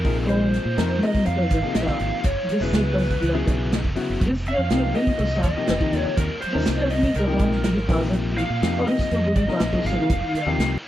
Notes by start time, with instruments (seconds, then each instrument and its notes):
Already playing: lead electric guitar A#4
0.04 fretless electric bass A#1, grand piano C3 F3 A#3 D#4 G#4, kick, open hi-hat
0.29 lead electric guitar C5, closed hi-hat
0.54 snare, closed hi-hat
0.65 fretless electric bass A#2
0.77 fretless electric bass F2, grand piano C3 F3 A#3 D#4 A#4, snare, closed hi-hat
1.03 lead electric guitar D#5, open hi-hat
1.15 kick
1.26 fretless electric bass F2, lead electric guitar F5, closed hi-hat
1.50 fretless electric bass G#1, kick, closed hi-hat
1.63 grand piano C3 F3 A#3 D#4 G#4, muted fretless electric bass stroke
1.75 fretless electric bass A#1, lead electric guitar F5, snare, closed hi-hat
1.86 grand piano C3 F3 A#3 D#4 G4, kick, snare
2.00 fretless electric bass G#1, closed hi-hat
2.12 muted fretless electric bass stroke
2.24 fretless electric bass F#1, lead electric guitar C#5, kick, closed hi-hat
2.48 muted fretless electric bass stroke, snare, closed hi-hat
2.60 fretless electric bass E1, grand piano C#3 F#3 B3 E4 G#4, lead electric guitar B4
2.73 fretless electric bass C#2, snare, closed hi-hat
2.98 snare, open hi-hat
3.11 kick
3.23 fretless electric bass C#2, closed hi-hat
3.33 grand piano C#3 F#3 B3 E4 G#4
3.47 fretless electric bass B1, kick, closed hi-hat
3.72 snare, closed hi-hat
3.84 fretless electric bass F#1, kick
3.95 grand piano C#3 F#3 B3 E4 F#4, open hi-hat
4.10 fretless electric bass F#1
4.21 fretless electric bass F1, kick, closed hi-hat
4.46 lead electric guitar F5, closed hi-hat
4.58 fretless electric bass F2
4.70 fretless electric bass C2, grand piano C3 F3 A#3 D#4 G4, snare, closed hi-hat
4.95 lead electric guitar D#5, open hi-hat
5.07 kick
5.19 fretless electric bass C2, closed hi-hat
5.43 fretless electric bass D#2, lead electric guitar D#5, kick, closed hi-hat
5.57 grand piano C3 F3 A#3 D#4 G4, muted fretless electric bass stroke
5.67 fretless electric bass F1, snare, closed hi-hat
5.80 grand piano C3 F3 A#3 D#4 G4, kick
5.93 fretless electric bass D#2, closed hi-hat
6.00 lead electric guitar C#5
6.05 muted fretless electric bass stroke
6.17 fretless electric bass D#2, lead electric guitar A#4, kick, closed hi-hat
6.42 lead electric guitar C5, muted fretless electric bass stroke, closed hi-hat
6.53 fretless electric bass D#2, grand piano C3 F3 A#3 D#4 A#4
6.66 fretless electric bass C2, snare, closed hi-hat
6.90 lead electric guitar D#5, open hi-hat
7.03 kick
7.15 fretless electric bass C2, lead electric guitar A#4, closed hi-hat
7.26 grand piano C3 F3 A#3 D#4 G4
7.39 fretless electric bass A#1, kick, closed hi-hat
7.52 snare
7.64 lead electric guitar A#4, snare, closed hi-hat
7.77 fretless electric bass G#1, snare
7.88 fretless electric bass A#1, grand piano C3 F3 A#3 D#4 G4, kick, open hi-hat
8.13 closed hi-hat
8.38 lead electric guitar F5, snare, closed hi-hat
8.50 fretless electric bass A#2
8.62 fretless electric bass F2, grand piano C3 F3 A#3 D#4 G4, snare, closed hi-hat
8.87 lead electric guitar D#5, open hi-hat
8.99 kick
9.11 fretless electric bass F2, closed hi-hat
9.36 fretless electric bass G#1, lead electric guitar D#5, kick, closed hi-hat
9.47 grand piano C3 F3 A#3 D#4 A#4, muted fretless electric bass stroke, snare
9.60 fretless electric bass A#1, snare, closed hi-hat
9.72 grand piano C3 F3 A#3 D#4 G#4, kick
9.85 fretless electric bass G#1, lead electric guitar F5, closed hi-hat
10.10 fretless electric bass F1, kick, closed hi-hat
10.34 muted fretless electric bass stroke, snare, closed hi-hat
10.46 fretless electric bass D#2, grand piano C3 F3 A#3 D#4 G4
10.59 fretless electric bass C2, snare, closed hi-hat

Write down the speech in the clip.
کون من تزکا جس نے تزکیہ کر لیا، جس نے اپنے دل کو صاف کر لیا، جس نے اپنی زبان کی حفاظت کی اور اس کو بری باتوں سے روک لیا،